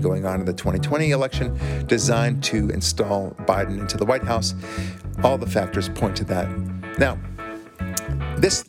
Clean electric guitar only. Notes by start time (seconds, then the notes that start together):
0.09 muted clean electric guitar stroke
0.22 B3 F#4 A4 D5
0.37 muted clean electric guitar stroke
0.51 muted clean electric guitar stroke
0.65 muted clean electric guitar stroke
0.78 B3 F#4 A4 D5
0.92 muted clean electric guitar stroke
1.20 muted clean electric guitar stroke
1.32 B3 E4 G#4 D#5
1.46 muted clean electric guitar stroke
1.60 B3 E4 G#4 D#5
1.74 muted clean electric guitar stroke
1.87 B3 E4 G#4 D#5
2.01 B3 E4 G#4 D#5
2.28 muted clean electric guitar stroke
2.42 B3 E4 G#4 D#5
2.56 muted clean electric guitar stroke
2.84 muted clean electric guitar stroke
2.98 B3 E4 G#4 D#5
3.11 muted clean electric guitar stroke
3.25 muted clean electric guitar stroke
3.38 B3 E4 G#4 D#5
3.52 E4 A4 C#5 E5
3.67 muted clean electric guitar stroke
3.80 E4 A4 C#5 E5
3.95 muted clean electric guitar stroke
4.06 E4 A4 C#5 E5
4.22 E4 A4 C#5 E5
4.50 muted clean electric guitar stroke
4.63 E4 A4 C#5 E5
4.77 muted clean electric guitar stroke
4.91 muted clean electric guitar stroke
5.04 muted clean electric guitar stroke
5.18 E4 A4 C#5 E5
5.32 muted clean electric guitar stroke
5.46 muted clean electric guitar stroke
5.59 E4 A4 C#5 E5
5.73 E4 A4 C#5 E5
5.87 muted clean electric guitar stroke
6.00 E4 A4 C#5 E5
6.15 muted clean electric guitar stroke
6.28 E4 A4 C#5 E5
6.41 E4 A4 C#5 E5
6.69 muted clean electric guitar stroke
6.83 E4 A4 C#5 E5
6.97 muted clean electric guitar stroke
7.10 muted clean electric guitar stroke
7.25 muted clean electric guitar stroke
7.38 E4 A4 C#5 E5
7.53 muted clean electric guitar stroke
7.66 muted clean electric guitar stroke
7.79 E4 A4 C#5 E5
7.93 E4 A4 C#5 E5
8.06 muted clean electric guitar stroke
8.20 B3 F#4 A4 D5
8.33 muted clean electric guitar stroke
8.47 B3 F#4 A4 D5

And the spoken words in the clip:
going on in the 2020 election designed to install Biden into the White House. All the factors point to that. Now, this